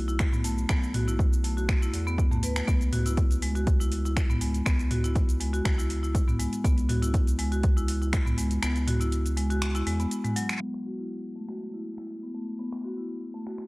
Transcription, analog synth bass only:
Already playing: B1
0.69 B1
1.93 E2
2.43 D2
2.68 C#2
4.66 C#2
5.65 C#2
6.65 C#2
8.63 C#2
9.87 E2

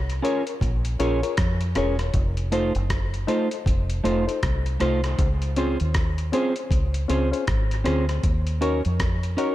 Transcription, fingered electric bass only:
Already playing: C2
0.62 A#1
1.00 A#1
1.38 F2
1.77 E1
2.14 F1
2.76 F#1
3.66 F1
4.05 F1
4.43 C2
4.82 C2
5.19 C#2
5.81 D#2
6.71 C#2
7.10 C#2
7.48 G#1
7.86 D2
8.24 D#2
8.86 F2

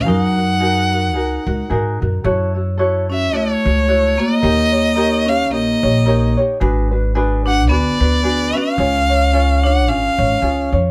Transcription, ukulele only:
0.05 D#4 F#4 G#4 A#4
0.36 D#4 F#4 A#4
0.60 D#4 F#4 G#4 A#4
0.91 D#4 F#4 A#4
1.14 D#4 F#4 G#4 A#4
1.45 D#4 F#4 A#4
1.70 D#4 F#4 G#4 A#4
2.00 D#4 F#4 A#4
2.24 E4 F#4 A4 C#5
2.55 E4 F#4 C#5
2.78 E4 F#4 A4 C#5
3.09 E4 F#4 C#5
3.32 E4 F#4 A4 C#5
3.64 E4 F#4 C#5
3.88 E4 F#4 A4 C#5
4.19 E4 F#4
4.41 D#4 G4 A#4 C#5
4.72 D#4 G4 C#5
4.96 D#4 G4 A#4 C#5
5.27 D#4 G4 C#5
5.50 D#4 G4 A#4 C#5
5.83 D#4 G4 C#5
6.06 D#4 G4 A#4 C#5
6.37 D#4 G4 C#5
6.60 D4 F#4 G#4 B4
6.91 D4 F#4 B4
7.15 D4 F#4 G#4 B4
7.45 D4 F#4 B4
7.69 D4 F#4 G#4 B4
8.01 D4 F#4 B4
8.23 D4 F#4 G#4 B4
8.55 D4 F#4 B4
8.78 C#4 F4 G#4 C#5
9.10 C#4 F4 C#5
9.33 C#4 F4 G#4 C#5
9.64 C#4 F4 C#5
9.88 C#4 F4 G#4 C#5
10.19 C#4 F4 C#5
10.42 C#4 F4 G#4 C#5
10.73 C#4 F4 C#5

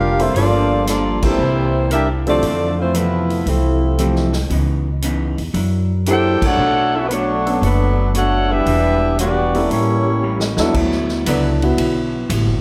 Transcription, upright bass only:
Already playing: F1
0.34 G1
1.38 C2
2.42 F2
3.46 C2
4.50 C#2
5.38 E2
5.54 F#2
6.42 F#2
6.57 B1
7.62 F#1
8.66 E1
9.70 A1
10.58 D#2
10.74 D2
11.26 C#2
11.77 B1
12.30 A1
12.47 F#1

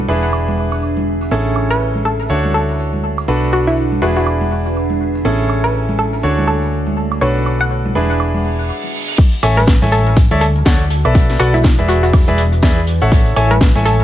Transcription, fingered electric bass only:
0.08 E1
1.31 A1
2.30 D2
3.28 B1
4.02 E1
5.25 A1
6.23 D2
7.22 B1
7.95 E1
9.43 A1
9.82 A1
10.31 D2
11.05 B1
11.40 B1
11.79 E1
12.28 E1
12.63 E2
13.02 A1
13.36 A1
13.75 A1

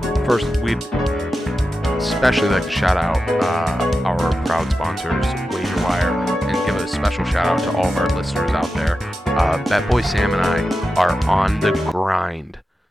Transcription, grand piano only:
0.02 G#3 D4 F#4 C#5
0.92 G#3 D4 F#4 B4
0.99 C#5
1.83 B3 D#4 G#4 C#5
2.09 B3 D#4 G#4 E5
2.36 B3 D#4 G#4 C#5
3.27 B3 D#4 G#4 B4
3.79 B3 D#4 G#4 C#5
4.18 A#3 E4 F#4 C5
4.71 E5
4.96 F#5
5.09 A#3 E4 F#4 C5
5.22 G5
5.49 A#5
5.75 C6
6.01 B3 D4 A4 C#5
6.26 B3 D4 A4 C#5
6.52 B3 D4 A4 C#5
7.43 B3 C#4 A4 C#5
7.50 D4
7.95 B3 D4 A4 C#5
8.35 B3 F4 A4 C#5
9.26 B3 F4 A4 C#5
9.78 F5
9.91 A5
10.04 F5
10.17 A3 E4 G#4 B4
10.42 A3 E4 G#4 B4
10.69 E5
10.82 F#5
10.96 G#5
11.09 A5
11.61 G3 D#4 E4 C#5

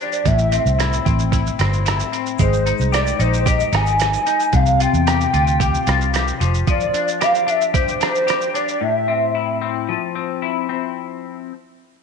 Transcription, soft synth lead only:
0.00 D5
0.26 E5
2.41 C5
2.94 D5
3.21 C5
3.47 D#5
3.74 G#5
4.54 F5
4.80 G5
6.70 D5
7.23 F5
7.49 E5
7.75 C5
8.01 C5
8.55 D5
8.83 E5

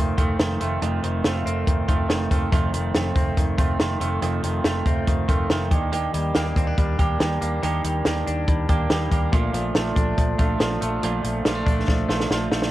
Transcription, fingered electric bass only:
Already playing: F1
0.18 F1
0.39 F1
0.61 F1
0.82 F1
1.03 F1
1.25 F1
1.46 F1
1.68 F1
1.89 F1
2.09 F1
2.31 F1
2.52 F1
2.74 F1
2.95 F1
3.16 F1
3.37 F1
3.58 F1
3.79 F1
4.00 F1
4.22 F1
4.43 F1
4.64 F1
4.86 F1
5.07 F1
5.29 F1
5.50 F1
5.71 D#2
6.14 D#2
6.35 D#2
6.56 D#2
6.78 D#2
6.99 D#2
7.20 D#2
7.42 D#2
7.63 D#2
7.84 D#2
8.05 D#2
8.27 D#2
8.48 D#2
8.69 D#2
8.90 D#2
9.11 D#2
9.33 A#1
9.54 A#1
9.75 A#1
9.96 A#1
10.18 A#1
10.39 A#1
10.60 A#1
10.82 A#1
11.03 A#1
11.24 A#1
11.45 A#1
11.67 A#1
11.88 A#1
12.09 A#1
12.30 A#1
12.51 A#1

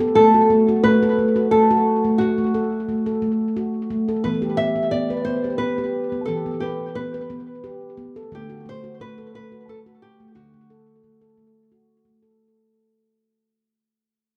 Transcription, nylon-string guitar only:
0.15 A4
0.84 B4
1.51 A4
2.18 F#4
4.24 B4
4.57 E5
4.91 D5
5.25 C5
5.58 B4
6.25 A4
6.60 G4
6.95 B4
8.35 G4
8.69 C5
9.01 B4
9.35 B4
9.69 A4
10.02 G4
10.35 F#4

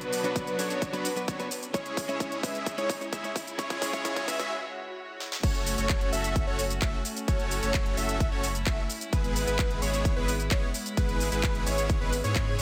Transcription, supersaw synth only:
Already playing: F#3 B3 D4 F#4 B4
0.24 F#3 B3 D4 F#4 B4
0.59 F#3 B3 D4 F#4 C#5
0.93 F#3 B3 D4 F#4 B4
1.28 F#3 B3 D4 F#4 C#5
1.74 G#3 C#4 E4 G#4 C#5
2.09 G#3 C#4 E4 G#4 C#5
2.43 G#3 C#4 E4 G#4 E5
2.78 G#3 C#4 E4 G#4 C#5
3.13 G#3 C#4 E4 G#4 E5
3.59 G#3 C#4 E4 G#4 C#5
3.93 G#3 C#4 E4 G#4 C#5
4.28 G#3 C#4 E4 G#4 E5
5.43 A3 C#4 F#4 A4 C#5
5.78 A3 C#4 F#4 A4 C#5
6.13 A3 C#4 F#4 A4 E5
6.47 A3 C#4 F#4 A4 C#5
6.82 A3 C#4 F#4 A4 E5
7.28 A3 C#4 F#4 A4 C#5
7.63 A3 C#4 F#4 A4 C#5
7.97 A3 C#4 F#4 A4 E5
8.32 A3 C#4 F#4 A4 C#5
8.66 A3 C#4 F#4 A4 E5
9.13 G#3 B3 E4 G#4 B4
9.47 G#3 B3 E4 G#4 B4
9.82 G#3 B3 E4 G#4 C#5
10.16 G#3 B3 E4 G#4 B4
10.51 G#3 B3 E4 G#4 C#5
10.97 G#3 B3 E4 G#4 B4
11.32 G#3 B3 E4 G#4 B4
11.66 G#3 B3 E4 G#4 C#5
12.01 G#3 B3 E4 G#4 B4
12.24 G#3 B3 E4 G#4 C#5

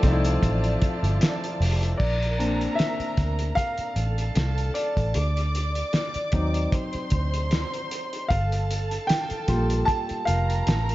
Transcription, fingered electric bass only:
0.03 C2
0.43 A1
1.03 G1
1.60 F1
2.00 A#1
3.00 muted fingered electric bass stroke
3.18 D2
3.79 muted fingered electric bass stroke
3.96 A1
4.36 C2
4.97 A1
5.16 D2
6.16 muted fingered electric bass stroke
6.33 D#2
6.95 muted fingered electric bass stroke
7.12 D2
8.31 G1
9.31 muted fingered electric bass stroke
9.49 A#1
10.11 muted fingered electric bass stroke
10.28 F1
10.67 A1

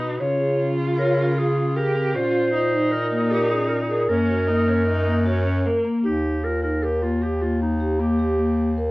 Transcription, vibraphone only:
0.01 F#4
0.21 C#4
0.40 G#4
0.60 C#4
0.98 C#5
1.17 C#4
1.37 G#4
1.56 C#4
1.75 G#4
1.95 C4
2.14 C#4
2.53 F4
2.73 D#4
2.92 A#4
3.11 A#3
3.31 A#4
3.51 C#4
3.90 A#4
4.09 A#3
4.29 F#4
4.48 A#3
4.87 A#4
5.06 A#3
5.26 F#4
5.45 C#4
5.65 A#4
5.84 A#3
6.04 D#4
6.43 F4
6.62 D#4
6.82 A#4
7.01 A#3
7.22 G4
7.41 A#3
7.80 G4
8.00 A#3
8.19 G4
8.39 A#3
8.77 A#4

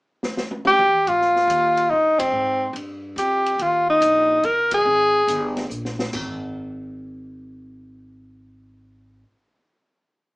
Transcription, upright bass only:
1.06 G#2
1.47 D#2
1.90 G2
2.32 G#2
2.73 G2
3.16 F2
3.58 D#2
4.00 A#1
4.43 C2
4.85 G#1
5.27 G1
5.70 A#1
6.13 G#1

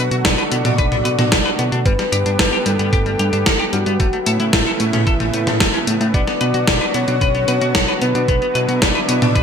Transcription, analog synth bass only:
0.11 B2
0.25 B1
0.52 B2
0.65 B2
0.78 B1
1.05 B2
1.19 B2
1.32 B1
1.59 B2
1.72 B2
1.86 G1
2.12 G2
2.26 G2
2.39 G1
2.66 G2
2.79 G2
2.93 G1
3.19 G2
3.33 G2
3.46 G1
3.73 G2
3.86 G2
4.00 A1
4.26 A2
4.40 A2
4.53 A1
4.80 A2
4.94 A2
5.07 A1
5.34 A2
5.47 A2
5.60 A1
5.87 A2
6.01 A2
6.14 B1
6.41 B2
6.54 B2
6.68 B1
6.95 B2
7.08 B2
7.21 B1
7.48 B2
7.61 B2
7.75 B1
8.02 B2
8.15 B2
8.28 B1
8.55 B2
8.68 B2
8.82 B1
9.09 B2
9.22 B2
9.35 B1

